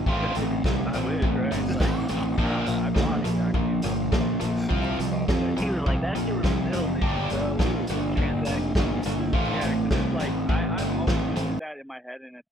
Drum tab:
HH |-x-x-x-x|-x-x-x-x|-x-x-x-x|-x-x-x-x|
SD |--o---o-|--o---o-|--o---o-|--o---o-|
BD |o-o-o-o-|o-o-o-o-|o-o-o-o-|o-o-o-o-|

HH |-x-x-x-x|
SD |--o---o-|
BD |o-o-o-o-|